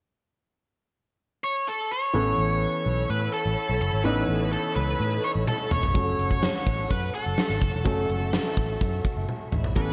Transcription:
1.44 C#5
1.68 A4
1.91 C#5
2.13 A1 E3 B3 C#4 A4 C#5 B5 E6
2.38 A1
2.86 B1
3.10 A2 B4
3.34 A4
3.46 A1
3.69 B1
3.81 F#1 A4
3.93 G#1
4.04 A1 E3 B3 C#4 D#4 B4
4.29 A1
4.53 A4
4.76 C#2 B4
5.00 A2
5.24 C#5
5.35 A1
5.47 A4, high tom
5.71 E1 C#5, mid tom
5.83 floor tom
5.94 F#1 F#3 A3 C#4 A4 F#5 C#6, kick, closed hi-hat
6.19 F#1, closed hi-hat
6.31 kick
6.43 snare, closed hi-hat
6.67 A1, kick, closed hi-hat
6.90 F#2 B4, kick, closed hi-hat
7.14 A4, closed hi-hat
7.26 F#1
7.38 snare, closed hi-hat
7.50 G#1
7.61 F#1, kick, closed hi-hat
7.74 E1
7.85 F#1 F#3 A3 C#4 A4 E5, kick, closed hi-hat
8.09 F#1, closed hi-hat
8.33 snare, closed hi-hat
8.57 A1, kick, closed hi-hat
8.81 F#2, kick, closed hi-hat
9.05 kick, closed hi-hat
9.17 F#1
9.29 high tom
9.52 A1 E5 B5, mid tom
9.64 floor tom
9.76 A1 E3 B3 C#4 A4 B4, kick, closed hi-hat

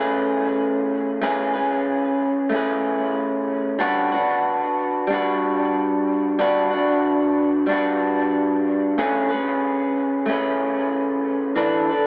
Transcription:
Already playing: A3 C#4 G#4 B4
1.22 A3 C#4 G#4 B4
1.54 C#4 G#4 B4
2.49 A3 C#4
2.54 G#4 B4
3.79 G3 D4 F#4 B4
4.12 D4 F#4 B4
5.07 G3 D4
5.12 F#4 B4
6.39 G3 D4 F#4 B4
6.71 D4 F#4 B4
7.67 G3 D4
7.71 F#4 B4
8.98 A3 C#4 G#4 B4
9.29 C#4 G#4 B4
10.26 A3 C#4 G#4
10.32 B4
11.56 E3 D4 A4 B4
11.89 D4 A4 B4

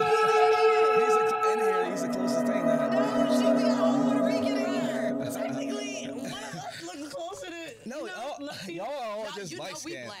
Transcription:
Already playing: A4 F#5 G#5 E6
1.88 C#3 B3 D#5 E5

